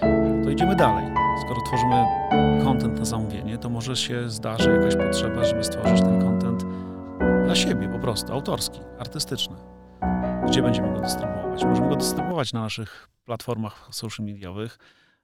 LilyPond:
<<
  \new Staff \with { instrumentName = "Grand piano" } { \time 6/8 \key b \minor \tempo 4. = 51 e''8. fis''16 a''8 b''8. a''16 g''8 | fis''2. | b'8 cis''8 d''8 e''4. | b'2~ b'8 r8 |
\key b \major fis''16 dis''16 fis''16 dis''16 cis''16 fis''16 dis''16 fis'16 fis''16 dis''16 fis'16 fis''16 | }
  \new Staff \with { instrumentName = "Grand piano" } { \time 6/8 \key b \minor <cis, e a a'>2. | <d, a d' a'>2. | <e, g b e'>4. <fis, fis ais cis'>4. | <b,, fis b d'>2. |
\key b \major b,,8 <fis b dis'>4. <fis b dis'>4 | }
>>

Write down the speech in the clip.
No to idziemy dalej. Skoro tworzymy content na zamówienie, to może się zdarzy jakaś potrzeba, żeby stworzyć ten content dla siebie po prostu, autorski, artystyczny. Gdzie będziemy go dystrybuować? Możemy go dystrybuować na naszych platformach social mediowych.